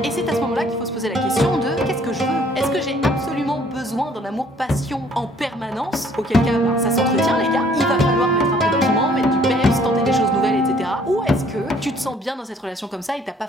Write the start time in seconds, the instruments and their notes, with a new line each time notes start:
Already playing: oud A#3
0.31 oud A#3
1.15 oud C4
1.20 darbuka ka
1.36 oud A#3, frame drum
1.41 darbuka dum
1.77 oud C4, darbuka tek, frame drum
2.20 oud C4, darbuka ka
2.60 oud C#4, darbuka tek, frame drum
3.03 oud C4, frame drum, darbuka dum
3.88 darbuka ka
4.51 darbuka ka
4.69 frame drum, darbuka dum
5.11 darbuka tek
5.52 darbuka tek
5.61 darbuka ka
5.72 darbuka tek
5.84 darbuka ka
5.93 darbuka tek, frame drum
6.05 darbuka ka
6.14 darbuka tek
6.25 darbuka ka
6.34 oud A#3, clarinet A#3, frame drum, darbuka dum
6.43 clarinet C4
6.48 clarinet A#3
6.96 clarinet C4, oud C4
7.17 clarinet E4, oud E4
7.79 clarinet F4, oud F4
7.99 clarinet F4, oud F4, darbuka dum, frame drum
8.40 darbuka tek, frame drum
8.61 oud E4, clarinet E4
8.72 oud C#4
8.82 oud C4, clarinet C4
9.02 darbuka ka
9.23 darbuka tek, frame drum
9.44 oud C4, clarinet C4
9.64 clarinet A#3, oud A#3, darbuka dum, frame drum
9.72 clarinet C4
9.80 clarinet A#3
10.06 clarinet C4, oud C4
11.29 darbuka dum, frame drum
11.70 darbuka tek, frame drum